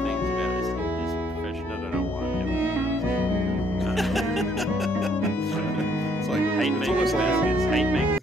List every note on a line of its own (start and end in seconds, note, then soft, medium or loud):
0.00 0.19 A#1 medium
0.00 0.13 C#4 soft
0.00 0.19 E4 soft
0.00 0.19 G4 soft
0.00 0.80 C#5 medium
0.07 0.20 E4 medium
0.21 0.76 B1 soft
0.21 0.77 F#4 medium
0.40 0.71 B3 soft
0.59 0.76 D#4 soft
0.59 0.77 A4 soft
0.78 1.89 E2 soft
0.78 1.62 E4 medium
0.78 1.29 G#4 soft
0.97 1.28 B3 soft
1.17 1.47 E4 soft
1.35 1.43 G#4 soft
1.35 1.66 G#4 soft
1.55 1.85 E4 soft
1.63 1.91 A4 soft
1.74 1.92 B3 soft
1.92 2.47 B1 soft
1.92 2.00 C#4 medium
1.92 2.48 D#5 soft
2.07 2.29 F#2 soft
2.19 2.47 B3 medium
2.19 2.42 D#4 soft
2.34 2.48 F#2 soft
2.47 3.01 A#1 soft
2.47 2.77 D#4 medium
2.47 3.02 E5 soft
2.62 2.84 A#2 soft
2.76 3.02 C#4 medium
2.76 2.97 E4 soft
2.89 3.03 C#4 soft
3.02 3.56 B1 medium
3.02 3.30 B3 medium
3.02 3.56 D#5 soft
3.17 3.39 F#2 soft
3.30 3.60 G#3 medium
3.30 3.52 D#4 soft
3.44 3.66 B3 soft
3.57 4.11 B1 soft
3.57 4.14 F#3 medium
3.57 4.14 D#5 soft
3.71 3.93 F#2 soft
3.86 4.07 D#4 soft
3.99 4.12 B3 soft
4.12 4.66 G#2 medium
4.12 4.42 A#3 medium
4.12 4.68 B4 medium
4.27 4.48 D#3 soft
4.40 4.67 G#3 medium
4.40 4.62 D#4 soft
4.54 4.67 B3 soft
4.67 5.20 G2 medium
4.67 4.76 B3 medium
4.67 5.21 C#5 medium
4.82 5.03 G3 soft
4.95 5.03 A#3 medium
4.95 5.17 D#4 soft
5.10 5.23 C#4 soft
5.22 5.77 G#2 medium
5.22 5.30 G#3 medium
5.22 5.76 B4 medium
5.37 5.58 D#3 soft
5.50 5.79 E3 medium
5.50 5.72 D#4 medium
5.65 5.86 B3 soft
5.77 6.31 G#2 medium
5.77 6.34 D#3 medium
5.77 6.31 B4 medium
5.92 6.13 D#3 soft
6.05 6.27 D#4 soft
6.19 6.32 B3 soft
6.32 6.85 G#2 medium
6.32 6.62 D#4 medium
6.32 6.89 B4 medium
6.45 6.68 G#3 soft
6.60 6.88 C#4 medium
6.60 6.82 F4 medium
6.73 6.87 B3 soft
6.86 7.40 A#1 medium
6.86 7.15 F#4 medium
6.86 7.44 C#5 medium
7.00 7.22 A#2 soft
7.14 7.44 E4 medium
7.14 7.36 F#4 medium
7.28 7.42 C#4 medium
7.42 7.95 B1 medium
7.42 7.71 F#4 medium
7.42 7.97 D#5 medium
7.55 7.77 F#2 soft
7.68 8.00 D#4 medium
7.68 7.91 F#4 medium
7.82 7.96 D#4 soft
7.96 8.18 D#2 medium
7.96 8.18 G#4 loud
7.96 8.18 B4 medium
8.10 8.18 D#3 soft